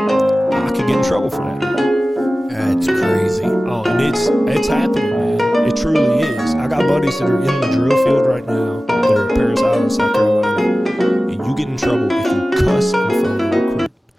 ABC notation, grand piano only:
X:1
M:3/4
L:1/8
Q:"Swing" 1/4=143
K:Db
V:1 name="Grand piano"
A,,,2 [F,CD] z [F,CD] z | D,,2 [CDF] z [CDF] z | F,,2 [G,=A,EF] z [G,A,EF] z | B,,,2 [A,B,CD] z [A,B,CD] z |
B,,,2 [A,B,_C=D] z [A,B,CD] z | E,,2 [G,DEF] z [G,DEF] z | F,,2 [=A,DEF] z [A,DEF] z | B,,,2 [A,B,CD] z [A,B,CD] z |
A,,2 [G,A,B,CF] z [G,A,B,CF] z | D,,2 [CDF] z [CDF] z | G,,2 [B,C_FG] z [B,CFG] z |]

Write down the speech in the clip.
I could get in trouble for that now. That's you know? crazy. Oh, and it's it's happening, man. It truly is. I got buddies that are in the drill field right now that are at Parris Island, South Carolina, and you get in trouble if you cuss in front of a recruit.